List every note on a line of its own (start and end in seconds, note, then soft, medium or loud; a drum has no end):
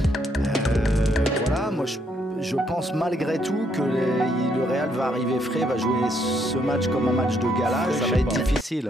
0.00 0.45 C#3 medium
0.00 1.68 G#3 medium
0.00 0.15 C#4 medium
0.00 0.75 G#4 medium
0.00 0.96 C#5 loud
0.04 kick loud
0.04 closed hi-hat medium
0.15 0.24 C#4 loud
0.15 closed hi-hat soft
0.15 percussion blips medium
0.25 closed hi-hat loud
0.35 0.42 C#2 medium
0.35 closed hi-hat soft
0.35 percussion blips medium
0.45 0.50 C#3 medium
0.45 closed hi-hat soft
0.55 0.64 C#4 medium
0.55 snare loud
0.55 closed hi-hat soft
0.55 cabasa medium
0.60 cabasa medium
0.65 0.72 B1 loud
0.65 closed hi-hat loud
0.65 cabasa medium
0.65 percussion blips medium
0.70 cabasa soft
0.75 1.10 G#1 medium
0.75 0.84 G#4 medium
0.75 kick medium
0.75 closed hi-hat medium
0.86 closed hi-hat soft
0.86 percussion blips medium
0.88 closed hi-hat soft
0.91 closed hi-hat soft
0.93 1.05 C#5 loud
0.93 closed hi-hat soft
0.96 closed hi-hat soft
0.96 cabasa medium
0.98 closed hi-hat soft
1.01 closed hi-hat soft
1.03 closed hi-hat soft
1.06 closed hi-hat medium
1.08 closed hi-hat soft
1.11 closed hi-hat soft
1.13 closed hi-hat soft
1.16 1.23 C#2 loud
1.16 1.26 C#4 loud
1.16 closed hi-hat medium
1.16 percussion blips medium
1.26 1.35 C#5 loud
1.26 snare loud
1.26 closed hi-hat medium
1.36 1.42 G#4 medium
1.36 closed hi-hat soft
1.36 cabasa medium
1.36 percussion blips medium
1.46 1.53 B1 loud
1.46 closed hi-hat loud
1.56 1.62 E4 medium
1.56 closed hi-hat medium
1.67 8.61 A3 medium
1.77 1.86 F#4 medium
1.77 8.61 F#4 medium
1.85 5.83 E4 medium
2.07 2.13 F#3 medium
2.07 6.21 E5 medium
2.17 2.26 F#4 medium
2.17 8.61 C#6 medium
2.38 2.47 C#5 medium
2.58 2.68 F#5 medium
2.78 2.87 C#5 medium
2.98 3.07 F#4 medium
3.19 3.28 C#4 medium
3.39 3.49 F#4 loud
3.69 3.75 F#3 medium
3.80 3.88 F#4 medium
4.00 4.09 C#5 medium
4.20 4.30 F#5 medium
4.40 4.49 C#5 medium
4.61 4.69 F#4 medium
4.81 4.90 C#4 medium
4.91 8.15 F#2 medium
5.01 8.15 D4 medium
5.01 5.11 B4 medium
5.31 5.37 B3 medium
5.39 8.61 B4 medium
5.39 5.51 B4 medium
5.62 5.71 F#5 medium
5.82 5.92 B5 medium
6.02 6.11 F#5 medium
6.23 6.32 B4 medium
6.43 6.52 F#4 medium
6.63 6.73 B4 loud
6.94 6.99 B3 medium
7.04 7.13 B4 medium
7.24 7.33 F#5 medium
7.44 7.54 B5 loud
7.65 7.74 F#5 medium
7.85 7.94 B4 medium
8.05 8.14 F#4 medium
8.15 8.22 F#1 loud
8.15 8.21 F#4 loud
8.15 kick loud
8.30 closed hi-hat loud
8.36 8.45 C#5 medium
8.36 percussion blips medium
8.46 8.52 F#1 medium
8.46 closed hi-hat medium
8.56 8.61 A4 medium
8.56 snare loud
8.56 percussion blips medium